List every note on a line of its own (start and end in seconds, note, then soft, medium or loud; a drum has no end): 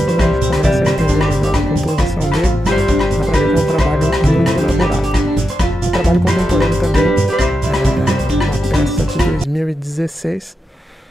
0.00 0.19 G2 medium
0.00 0.17 G3 medium
0.00 0.18 G3 medium
0.00 0.18 C4 medium
0.00 0.18 G4 medium
0.00 0.21 B4 medium
0.08 0.16 C5 medium
0.08 closed hi-hat soft
0.08 shekere soft
0.18 0.57 C2 medium
0.18 1.09 C3 medium
0.18 0.62 G3 medium
0.18 0.65 C4 medium
0.18 0.28 E4 medium
0.18 0.62 G4 medium
0.18 0.62 C5 medium
0.18 kick medium
0.18 cross-stick medium
0.18 closed hi-hat soft
0.18 high conga medium
0.18 low agogo medium
0.18 shekere medium
0.42 0.50 C4 medium
0.42 1.07 E4 medium
0.42 closed hi-hat soft
0.42 shekere loud
0.52 0.61 G4 medium
0.52 cross-stick medium
0.52 closed hi-hat soft
0.52 low agogo medium
0.63 0.92 C3 loud
0.63 0.97 G3 medium
0.63 1.10 C4 medium
0.63 0.72 E4 medium
0.63 0.96 G4 medium
0.63 0.96 D5 loud
0.63 kick medium
0.63 closed hi-hat soft
0.63 shekere medium
0.74 high conga medium
0.74 low conga medium
0.85 1.07 G3 medium
0.85 0.95 C5 medium
0.85 cross-stick medium
0.85 closed hi-hat medium
0.85 low conga medium
0.85 low agogo medium
0.85 shekere medium
0.97 1.07 A1 medium
0.97 1.84 G3 medium
0.97 1.85 G4 medium
0.97 1.07 C5 medium
0.97 1.85 C5 medium
0.97 closed hi-hat soft
0.97 shekere soft
1.08 1.65 G1 loud
1.08 1.99 G2 medium
1.08 1.76 G3 soft
1.08 1.54 C4 medium
1.08 1.18 D4 medium
1.08 1.30 D4 medium
1.08 2.00 G4 medium
1.08 kick medium
1.08 closed hi-hat soft
1.08 shekere medium
1.21 1.29 G4 medium
1.21 cross-stick medium
1.21 low agogo medium
1.30 muted steel-string acoustic guitar stroke soft
1.30 closed hi-hat medium
1.30 high conga medium
1.30 shekere medium
1.42 1.52 G4 medium
1.42 closed hi-hat medium
1.42 high conga medium
1.42 shekere soft
1.54 2.00 C4 medium
1.54 1.63 D4 medium
1.54 kick medium
1.54 cross-stick medium
1.54 closed hi-hat soft
1.54 low agogo medium
1.54 shekere medium
1.63 1.74 D4 medium
1.63 high conga medium
1.75 1.85 D2 medium
1.75 1.97 G3 soft
1.75 closed hi-hat soft
1.75 low conga medium
1.75 shekere medium
1.87 1.96 C5 medium
1.87 closed hi-hat soft
1.87 shekere soft
1.98 2.36 F1 medium
1.98 2.90 F3 medium
1.98 2.66 C4 soft
1.98 2.08 F4 medium
1.98 2.45 F4 medium
1.98 kick medium
1.98 cross-stick medium
1.98 closed hi-hat soft
1.98 high conga medium
1.98 low agogo medium
1.98 shekere medium
2.02 muted steel-string acoustic guitar stroke medium
2.21 2.31 F4 medium
2.21 2.87 A4 medium
2.21 closed hi-hat soft
2.21 shekere medium
2.32 2.41 A4 medium
2.32 cross-stick medium
2.32 closed hi-hat soft
2.32 low agogo medium
2.32 shekere soft
2.43 2.64 A1 medium
2.43 2.53 F4 medium
2.43 2.88 F4 soft
2.43 kick medium
2.43 closed hi-hat soft
2.43 high conga medium
2.43 shekere medium
2.54 high conga medium
2.65 2.86 G1 medium
2.65 2.89 C4 medium
2.65 3.24 G4 medium
2.65 2.75 C5 medium
2.65 cross-stick medium
2.65 closed hi-hat soft
2.65 low conga medium
2.65 low agogo medium
2.65 shekere medium
2.71 3.26 G3 medium
2.71 3.26 C5 loud
2.76 2.86 C5 medium
2.76 closed hi-hat soft
2.76 low conga medium
2.76 shekere soft
2.88 3.44 G1 loud
2.88 3.79 G2 medium
2.88 3.35 C4 medium
2.88 2.98 D4 medium
2.88 kick medium
2.88 closed hi-hat soft
2.88 shekere medium
2.99 cross-stick medium
2.99 low agogo medium
3.11 3.80 D4 medium
3.11 closed hi-hat soft
3.11 high conga medium
3.11 shekere medium
3.22 3.31 G4 medium
3.22 closed hi-hat soft
3.22 high conga medium
3.27 3.34 A3 medium
3.27 3.34 C5 medium
3.34 3.80 C4 medium
3.34 3.42 D4 medium
3.34 3.77 G4 medium
3.34 3.81 B4 medium
3.34 kick medium
3.34 cross-stick medium
3.34 closed hi-hat soft
3.34 low agogo medium
3.34 shekere medium
3.39 3.79 G3 medium
3.45 3.54 D4 medium
3.45 high conga medium
3.55 3.66 D2 medium
3.55 3.78 G3 medium
3.55 closed hi-hat medium
3.55 low conga medium
3.55 shekere medium
3.68 3.76 C5 medium
3.68 closed hi-hat soft
3.68 shekere soft
3.78 4.16 C2 medium
3.78 4.70 C3 medium
3.78 4.69 C4 soft
3.78 3.88 E4 medium
3.78 4.22 G4 medium
3.78 4.22 C5 medium
3.78 kick medium
3.78 cross-stick medium
3.78 closed hi-hat soft
3.78 high conga medium
3.78 low agogo medium
3.78 shekere medium
3.83 4.23 G3 medium
4.01 4.10 E4 medium
4.01 4.68 E4 medium
4.01 closed hi-hat soft
4.01 shekere medium
4.13 4.22 G4 medium
4.13 cross-stick medium
4.13 closed hi-hat soft
4.13 low agogo medium
4.23 4.48 B2 medium
4.23 4.52 C3 medium
4.23 4.33 E4 medium
4.23 4.57 E4 medium
4.23 kick medium
4.23 closed hi-hat soft
4.23 shekere medium
4.28 4.58 E3 medium
4.28 4.58 A4 medium
4.36 high conga medium
4.36 low conga medium
4.46 4.69 A2 medium
4.46 4.55 C5 medium
4.46 cross-stick medium
4.46 closed hi-hat medium
4.46 low conga medium
4.46 low agogo medium
4.46 shekere medium
4.56 4.66 D2 medium
4.56 5.45 G4 medium
4.56 4.67 C5 medium
4.56 closed hi-hat soft
4.56 shekere soft
4.61 5.46 D3 medium
4.61 5.46 D4 medium
4.68 5.25 G1 loud
4.68 5.60 C4 medium
4.68 4.78 D4 medium
4.68 muted steel-string acoustic guitar stroke medium
4.68 kick medium
4.68 closed hi-hat soft
4.68 shekere medium
4.80 4.90 G4 medium
4.80 cross-stick medium
4.80 low agogo medium
4.92 5.60 D4 medium
4.92 closed hi-hat medium
4.92 high conga medium
4.92 shekere medium
5.03 5.12 G4 medium
5.03 closed hi-hat soft
5.03 high conga medium
5.14 5.37 D3 medium
5.14 5.23 D4 medium
5.14 kick medium
5.14 cross-stick medium
5.14 closed hi-hat soft
5.14 low agogo medium
5.14 shekere medium
5.25 5.35 D4 medium
5.25 high conga medium
5.36 5.46 G1 medium
5.36 5.60 E3 medium
5.36 closed hi-hat soft
5.36 low conga medium
5.36 shekere medium
5.48 5.57 C5 medium
5.48 closed hi-hat soft
5.48 shekere soft
5.59 5.97 F1 medium
5.59 6.50 F3 medium
5.59 5.69 F4 medium
5.59 6.05 F4 medium
5.59 5.84 A4 medium
5.59 muted steel-string acoustic guitar stroke medium
5.59 kick medium
5.59 cross-stick medium
5.59 closed hi-hat soft
5.59 high conga medium
5.59 low agogo medium
5.59 shekere medium
5.82 5.90 F4 medium
5.82 closed hi-hat soft
5.82 shekere medium
5.93 6.02 A4 medium
5.93 cross-stick medium
5.93 closed hi-hat soft
5.93 low agogo medium
6.04 6.33 F2 loud
6.04 6.13 F4 medium
6.04 6.48 F4 soft
6.04 kick medium
6.04 closed hi-hat medium
6.04 shekere medium
6.15 high conga medium
6.15 low conga medium
6.27 6.92 G3 medium
6.27 6.51 C4 medium
6.27 6.91 G4 medium
6.27 6.35 C5 medium
6.27 6.92 C5 loud
6.27 cross-stick medium
6.27 closed hi-hat medium
6.27 low conga medium
6.27 low agogo medium
6.27 shekere medium
6.38 6.48 F1 medium
6.38 6.47 A4 medium
6.38 closed hi-hat soft
6.38 shekere soft
6.49 7.05 G1 loud
6.49 7.40 G2 medium
6.49 6.96 C4 medium
6.49 6.58 D4 medium
6.49 kick medium
6.49 closed hi-hat soft
6.49 shekere medium
6.60 6.69 C5 medium
6.60 cross-stick medium
6.60 low agogo medium
6.71 7.41 D4 medium
6.71 closed hi-hat soft
6.71 high conga medium
6.71 shekere medium
6.83 6.92 G4 medium
6.83 closed hi-hat soft
6.83 high conga medium
6.94 7.27 G3 medium
6.94 7.39 C4 medium
6.94 7.03 D4 medium
6.94 7.26 G4 medium
6.94 7.31 B4 medium
6.94 kick medium
6.94 cross-stick medium
6.94 closed hi-hat soft
6.94 low agogo medium
6.94 shekere medium
7.05 7.14 D4 medium
7.05 high conga medium
7.16 7.27 G2 loud
7.16 7.37 G3 medium
7.16 closed hi-hat soft
7.16 low conga medium
7.16 shekere medium
7.28 9.44 G4 medium
7.28 7.38 D5 medium
7.28 closed hi-hat soft
7.28 shekere soft
7.32 8.77 G3 medium
7.32 8.78 C5 medium
7.39 7.77 C2 medium
7.39 8.29 C3 medium
7.39 7.85 C4 medium
7.39 7.48 E4 medium
7.39 kick medium
7.39 cross-stick medium
7.39 closed hi-hat soft
7.39 high conga medium
7.39 low agogo medium
7.39 shekere medium
7.62 8.27 E4 medium
7.62 7.71 E4 medium
7.62 closed hi-hat soft
7.62 shekere medium
7.73 7.82 G4 medium
7.73 cross-stick medium
7.73 closed hi-hat soft
7.73 low agogo medium
7.84 8.13 C3 loud
7.84 8.30 C4 medium
7.84 7.93 E4 medium
7.84 kick medium
7.84 closed hi-hat soft
7.84 shekere medium
7.97 high conga medium
7.97 low conga medium
8.07 8.27 G3 medium
8.07 8.16 C5 medium
8.07 cross-stick medium
8.07 closed hi-hat medium
8.07 low conga medium
8.07 low agogo medium
8.07 shekere medium
8.18 8.28 C2 medium
8.18 8.26 C5 medium
8.18 closed hi-hat soft
8.18 shekere soft
8.29 8.86 G1 medium
8.29 9.20 G2 medium
8.29 9.18 C4 medium
8.29 8.38 D4 medium
8.29 kick medium
8.29 closed hi-hat soft
8.29 shekere medium
8.40 8.49 G4 medium
8.40 cross-stick medium
8.40 low agogo medium
8.52 9.21 D4 medium
8.52 closed hi-hat medium
8.52 high conga medium
8.52 shekere medium
8.63 8.71 G4 medium
8.63 closed hi-hat soft
8.63 high conga medium
8.63 shekere soft
8.73 8.97 D3 medium
8.73 9.44 F#3 medium
8.73 8.82 D4 medium
8.73 kick medium
8.73 cross-stick medium
8.73 closed hi-hat soft
8.73 low agogo medium
8.73 shekere medium
8.78 9.44 B4 medium
8.85 8.94 D4 medium
8.85 high conga medium
8.97 9.07 G1 medium
8.97 9.20 E3 medium
8.97 closed hi-hat soft
8.97 low conga medium
8.97 shekere medium
9.08 9.16 C5 medium
9.08 closed hi-hat medium
9.08 shekere soft
9.19 9.44 F1 medium
9.19 9.44 F3 medium
9.19 9.44 C4 medium
9.19 9.27 F4 medium
9.19 9.44 F4 soft
9.19 9.42 A4 medium
9.19 kick medium
9.19 cross-stick medium
9.19 closed hi-hat medium
9.19 high conga medium
9.19 low agogo medium
9.19 shekere medium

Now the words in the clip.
quando a gente começa a entender melhor a composição dele, dá para ver que é um trabalho muito elaborado. Um trabalho contemporâneo também, é uma peça de 2016